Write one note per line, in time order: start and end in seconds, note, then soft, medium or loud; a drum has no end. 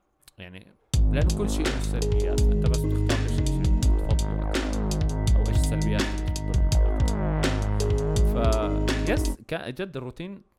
0.94 1.65 G#1 medium
0.94 9.36 D#4 medium
0.94 kick loud
0.94 closed hi-hat medium
1.22 kick loud
1.30 closed hi-hat medium
1.66 2.19 G#1 medium
1.66 snare loud
1.66 closed hi-hat medium
1.84 closed hi-hat soft
2.02 2.24 G#4 medium
2.02 closed hi-hat medium
2.12 kick medium
2.20 3.27 G#1 medium
2.20 closed hi-hat soft
2.38 kick loud
2.38 closed hi-hat medium
2.66 kick loud
2.74 closed hi-hat medium
2.84 2.89 D#4 medium
2.92 2.99 D#4 medium
3.10 snare loud
3.10 closed hi-hat medium
3.28 3.81 F#1 loud
3.28 closed hi-hat soft
3.38 3.74 D#4 medium
3.38 kick medium
3.47 closed hi-hat medium
3.65 kick loud
3.65 closed hi-hat soft
3.83 4.54 G#1 medium
3.83 kick loud
3.83 closed hi-hat medium
4.11 kick loud
4.19 closed hi-hat medium
4.55 5.08 G#1 medium
4.55 snare loud
4.55 closed hi-hat medium
4.73 closed hi-hat soft
4.91 closed hi-hat medium
5.01 kick medium
5.09 5.44 G#1 medium
5.09 closed hi-hat soft
5.27 kick loud
5.27 closed hi-hat medium
5.46 6.53 G#1 loud
5.46 closed hi-hat soft
5.55 kick loud
5.64 closed hi-hat medium
5.82 closed hi-hat soft
6.00 snare loud
6.00 closed hi-hat medium
6.18 closed hi-hat soft
6.28 kick medium
6.36 closed hi-hat medium
6.54 6.71 F#1 medium
6.54 kick loud
6.54 closed hi-hat soft
6.72 7.43 G#1 medium
6.72 kick loud
6.72 closed hi-hat medium
7.00 kick loud
7.08 closed hi-hat medium
7.44 7.97 G#1 medium
7.44 snare loud
7.44 closed hi-hat medium
7.62 closed hi-hat soft
7.80 8.02 G#4 medium
7.80 closed hi-hat medium
7.90 kick medium
7.98 9.06 G#1 loud
7.98 closed hi-hat soft
8.16 kick loud
8.16 closed hi-hat medium
8.45 kick loud
8.53 closed hi-hat medium
8.63 8.68 D#4 medium
8.71 8.77 D#4 medium
8.89 snare loud
8.89 closed hi-hat medium
9.07 9.36 F#1 loud
9.07 9.35 D#4 medium
9.07 closed hi-hat soft
9.17 kick medium
9.25 closed hi-hat medium